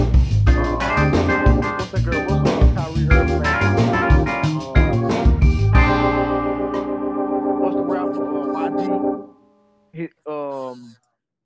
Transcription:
Already playing: fingered electric bass A#1
0.14 kick, open hi-hat, low conga
0.31 fingered electric bass G#1, closed hi-hat
0.46 fingered electric bass A#1, tonewheel organ G#3 C4 D4 F4, kick, closed hi-hat, muted conga
0.64 closed hi-hat, muted conga
0.80 clean electric guitar G#3 D4 G4 C5, closed hi-hat
0.96 fingered electric bass D2, tonewheel organ G#3 C4 D4 G4, closed hi-hat
1.13 fingered electric bass F2, snare
1.29 clean electric guitar G#3 D4 G4 C5, closed hi-hat, high conga
1.46 fingered electric bass A#2, kick, closed hi-hat, low conga
1.62 clean electric guitar G#3 D4 G4 C5, snare, closed hi-hat
1.79 muted fingered electric bass stroke, closed hi-hat, muted conga
1.95 fingered electric bass A#1, closed hi-hat, muted conga
2.11 tonewheel organ G#3 C4 D4 G4, closed hi-hat, high conga
2.28 fingered electric bass D2, closed hi-hat
2.45 muted fingered electric bass stroke, snare, muted conga
2.61 fingered electric bass A#1, kick, snare, closed hi-hat, muted conga, high conga
2.77 open hi-hat, low conga
2.95 fingered electric bass D2, closed hi-hat
3.10 fingered electric bass D#2, tonewheel organ A#3 C#4 F4 G4, kick, closed hi-hat, muted conga
3.27 closed hi-hat, muted conga
3.44 clean electric guitar G3 C#4 F4 A#4, closed hi-hat
3.60 fingered electric bass G2, tonewheel organ A#3 C#4 F4 G4, closed hi-hat
3.76 fingered electric bass A#2, snare, muted conga
3.93 clean electric guitar G3 C#4 F4 A#4, closed hi-hat, muted conga, high conga
4.10 fingered electric bass D#3, kick, closed hi-hat, low conga
4.26 clean electric guitar G3 C#4 F4 A#4, snare, closed hi-hat
4.43 fingered electric bass D#3, closed hi-hat, muted conga
4.59 closed hi-hat, muted conga
4.75 fingered electric bass D#3, tonewheel organ A#3 C#4 F4 G4 D#5, kick, closed hi-hat, high conga
4.92 fingered electric bass A#2, tonewheel organ C#5, closed hi-hat
5.09 tonewheel organ A#4, snare, high conga
5.25 fingered electric bass D#2, kick, snare, closed hi-hat, high conga
5.41 fingered electric bass D#2, tonewheel organ G4, kick, open hi-hat, low conga
5.59 fingered electric bass G#1, closed hi-hat
5.73 fingered electric bass A#1, clean electric guitar G#3 D4 G4, tonewheel organ G#3 C4 D4 G4, kick, crash, high conga
5.78 clean electric guitar C5
6.74 cross-stick

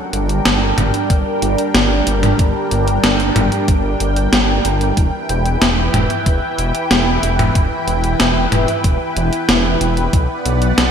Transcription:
Already playing: analog synth pad G3 D4 A#4 G5
0.13 detuned saw bass G1, closed hi-hat
0.29 closed hi-hat
0.45 detuned saw bass G1, snare, closed hi-hat
0.78 detuned saw bass G1, closed hi-hat, mid tom
0.94 closed hi-hat
1.10 detuned saw bass G1, kick, closed hi-hat
1.42 detuned saw bass G1, closed hi-hat
1.58 closed hi-hat
1.75 detuned saw bass G1, snare, closed hi-hat
2.07 detuned saw bass G1, closed hi-hat
2.23 closed hi-hat, mid tom
2.39 detuned saw bass G1, kick, closed hi-hat
2.71 detuned saw bass G1, closed hi-hat
2.88 closed hi-hat
3.04 detuned saw bass G1, snare, closed hi-hat
3.20 closed hi-hat
3.36 detuned saw bass G1, closed hi-hat, mid tom
3.52 closed hi-hat
3.68 detuned saw bass G1, kick, closed hi-hat
4.00 detuned saw bass G1, closed hi-hat
4.16 closed hi-hat
4.33 detuned saw bass G1, snare, closed hi-hat
4.65 detuned saw bass G1, closed hi-hat
4.81 closed hi-hat
4.97 detuned saw bass E1, analog synth pad E3 E4 B4, kick, closed hi-hat
5.29 detuned saw bass E1, closed hi-hat
5.46 closed hi-hat
5.62 detuned saw bass E1, snare, closed hi-hat
5.94 detuned saw bass E1, closed hi-hat, mid tom
6.10 closed hi-hat
6.26 detuned saw bass E1, kick, closed hi-hat
6.58 detuned saw bass E1, closed hi-hat
6.75 closed hi-hat
6.91 detuned saw bass E1, snare, closed hi-hat
7.23 detuned saw bass E1, closed hi-hat
7.39 closed hi-hat, mid tom
7.55 detuned saw bass E1, kick, closed hi-hat
7.87 detuned saw bass E1, closed hi-hat
8.04 closed hi-hat
8.20 detuned saw bass E1, snare, closed hi-hat
8.52 detuned saw bass E1, closed hi-hat, mid tom
8.68 closed hi-hat
8.84 detuned saw bass E1, kick, closed hi-hat
9.17 detuned saw bass E1, closed hi-hat
9.33 closed hi-hat
9.49 detuned saw bass E1, snare, closed hi-hat
9.81 detuned saw bass E1, closed hi-hat
9.97 closed hi-hat
10.13 detuned saw bass B1, analog synth pad B3 D5 F#5, kick, closed hi-hat
10.46 detuned saw bass B1, closed hi-hat
10.62 closed hi-hat
10.78 detuned saw bass B1, snare, closed hi-hat

